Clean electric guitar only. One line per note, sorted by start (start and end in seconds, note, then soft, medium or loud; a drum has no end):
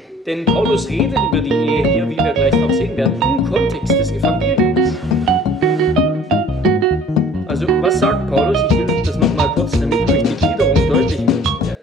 0.48 0.59 A#4 medium
0.65 0.76 A#4 medium
1.17 1.28 A#5 medium
1.51 1.62 A#4 medium
1.68 1.79 A#4 medium
1.85 1.96 C#5 medium
2.19 2.30 F5 medium
2.36 2.47 C#5 medium
2.53 2.64 A#4 medium
2.69 2.81 A#4 medium
3.22 3.33 A#5 medium
3.56 3.67 A#4 medium
3.72 muted clean electric guitar stroke medium
3.90 4.01 C#5 medium
4.25 4.36 F5 medium
4.41 4.53 C#5 medium
4.59 4.70 F#4 medium
4.77 4.88 F#4 medium
5.28 5.39 F#5 medium
5.62 5.73 F#4 medium
5.79 5.90 F#4 medium
5.96 6.07 D#5 medium
6.31 6.42 F5 medium
6.65 6.76 F#4 medium
6.82 6.93 F#4 medium
7.68 7.79 F#4 medium
7.85 7.96 F#4 medium
8.02 8.13 D#5 medium
8.38 8.48 F5 medium
8.55 8.65 D#5 medium
8.71 8.82 A#4 medium
8.89 9.00 A#4 medium
9.40 9.50 A#5 medium
9.73 muted clean electric guitar stroke medium
9.92 10.03 A#4 medium
10.09 10.20 C#5 medium
10.43 10.54 F5 medium
10.60 10.71 C#5 medium
10.76 10.87 A#4 medium
10.94 11.05 A#4 medium
11.46 11.57 C#6 medium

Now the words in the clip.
Denn Paulus redet über die Ehe hier, wie wir gleich noch sehen werden, im Kontext des Evangeliums. Also was sagt Paulus? Ich will das nochmal kurz, damit euch die Gliederung deutlich wird.